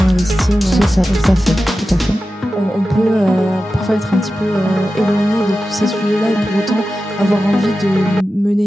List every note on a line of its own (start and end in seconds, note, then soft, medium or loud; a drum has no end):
0.00 2.09 G#2 medium
0.00 2.09 D#3 medium
0.09 closed hi-hat medium
0.19 0.29 G#1 loud
0.19 closed hi-hat medium
0.19 open hi-hat medium
0.29 0.40 G#1 medium
0.29 0.35 G#4 medium
0.29 snare medium
0.29 closed hi-hat medium
0.40 0.43 G#3 medium
0.40 kick loud
0.40 clap loud
0.40 closed hi-hat loud
0.40 closed hi-hat medium
0.51 0.56 G#4 medium
0.51 closed hi-hat medium
0.51 closed hi-hat soft
0.61 0.72 G#1 loud
0.61 closed hi-hat medium
0.61 open hi-hat loud
0.72 0.82 G#1 medium
0.72 0.77 B3 loud
0.72 closed hi-hat medium
0.82 0.88 G#4 medium
0.82 kick loud
0.82 snare loud
0.82 clap loud
0.82 closed hi-hat medium
0.94 closed hi-hat medium
1.04 1.14 G#1 loud
1.04 snare loud
1.04 closed hi-hat medium
1.04 open hi-hat medium
1.15 1.25 G#1 medium
1.15 1.20 G#4 medium
1.15 closed hi-hat medium
1.25 1.28 G#3 medium
1.25 kick loud
1.25 clap loud
1.25 closed hi-hat medium
1.25 closed hi-hat loud
1.36 1.41 G#4 medium
1.36 closed hi-hat medium
1.46 1.57 G#1 loud
1.46 1.52 G#3 loud
1.46 snare medium
1.46 snare soft
1.46 closed hi-hat medium
1.46 open hi-hat loud
1.57 1.67 G#1 medium
1.57 1.60 A#3 medium
1.57 snare medium
1.57 closed hi-hat medium
1.67 1.73 F#3 medium
1.67 snare loud
1.67 snare medium
1.67 clap loud
1.67 closed hi-hat medium
1.79 snare medium
1.79 closed hi-hat soft
1.89 1.99 G#1 medium
1.89 closed hi-hat medium
1.89 open hi-hat medium
2.00 2.10 G#1 medium
2.00 2.05 G#3 medium
2.00 snare medium
2.00 snare soft
2.00 closed hi-hat soft
2.10 8.20 G#2 medium
2.10 8.20 D#3 medium
2.10 2.13 G#3 medium
2.10 8.20 D#4 medium
2.10 closed hi-hat medium
2.21 2.26 G#4 medium
2.21 8.20 G#4 medium
2.31 closed hi-hat medium
2.31 tambourine medium
2.42 2.47 B3 loud
2.53 2.58 G#4 medium
2.53 closed hi-hat medium
2.64 closed hi-hat medium
2.74 closed hi-hat medium
2.74 tambourine medium
2.85 2.90 G#4 medium
2.85 closed hi-hat medium
2.95 2.98 G#3 medium
2.95 8.20 D#5 medium
2.95 closed hi-hat medium
2.95 tambourine soft
3.06 3.11 G#4 medium
3.16 closed hi-hat medium
3.16 tambourine medium
3.28 3.32 B3 loud
3.38 3.43 G#4 medium
3.38 closed hi-hat medium
3.38 tambourine soft
3.49 closed hi-hat soft
3.59 closed hi-hat medium
3.59 tambourine medium
3.70 3.75 G#4 medium
3.80 3.84 G#3 medium
3.80 closed hi-hat loud
3.80 tambourine soft
3.91 3.96 G#4 medium
3.91 closed hi-hat medium
4.02 closed hi-hat medium
4.02 tambourine medium
4.13 4.18 B3 loud
4.23 4.28 G#4 medium
4.23 closed hi-hat medium
4.34 closed hi-hat medium
4.44 closed hi-hat medium
4.44 tambourine medium
4.55 4.60 G#4 medium
4.55 closed hi-hat medium
4.65 4.69 G#3 medium
4.65 closed hi-hat medium
4.76 4.81 G#4 medium
4.87 closed hi-hat medium
4.98 5.03 B3 loud
5.08 5.13 G#4 medium
5.08 closed hi-hat medium
5.19 closed hi-hat medium
5.29 closed hi-hat medium
5.29 tambourine medium
5.40 5.45 G#4 medium
5.40 closed hi-hat medium
5.51 5.54 G#3 medium
5.51 closed hi-hat medium
5.62 5.67 G#4 medium
5.72 closed hi-hat medium
5.72 tambourine medium
5.83 5.88 B3 loud
5.83 closed hi-hat medium
5.93 5.98 G#4 medium
5.93 closed hi-hat medium
5.93 tambourine soft
6.14 closed hi-hat medium
6.14 tambourine medium
6.25 6.30 G#4 medium
6.25 closed hi-hat medium
6.36 6.39 G#3 medium
6.36 closed hi-hat medium
6.47 6.52 G#4 medium
6.47 closed hi-hat soft
6.57 closed hi-hat medium
6.57 tambourine medium
6.68 6.73 B3 loud
6.68 closed hi-hat medium
6.78 6.84 G#4 medium
6.78 closed hi-hat medium
6.89 closed hi-hat medium
6.99 closed hi-hat medium
6.99 tambourine medium
7.11 7.15 G#4 medium
7.11 closed hi-hat medium
7.21 7.24 G#3 medium
7.21 closed hi-hat medium
7.32 7.37 G#4 medium
7.32 closed hi-hat soft
7.42 closed hi-hat medium
7.42 tambourine medium
7.53 7.58 B3 loud
7.53 closed hi-hat soft
7.63 7.69 G#4 medium
7.63 closed hi-hat medium
7.63 tambourine soft
7.74 closed hi-hat medium
7.84 closed hi-hat medium
7.84 tambourine medium
7.96 8.01 G#4 medium
7.96 closed hi-hat soft
8.06 8.09 G#3 medium
8.06 closed hi-hat medium
8.06 tambourine soft
8.17 8.20 G#4 medium
8.17 closed hi-hat soft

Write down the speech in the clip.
investir. C'est ça, euh, tout à fait, tout à fait. On, peut parfois être un petit peu éloigné de tous ces sujets-là et pour autant avoir envie de mener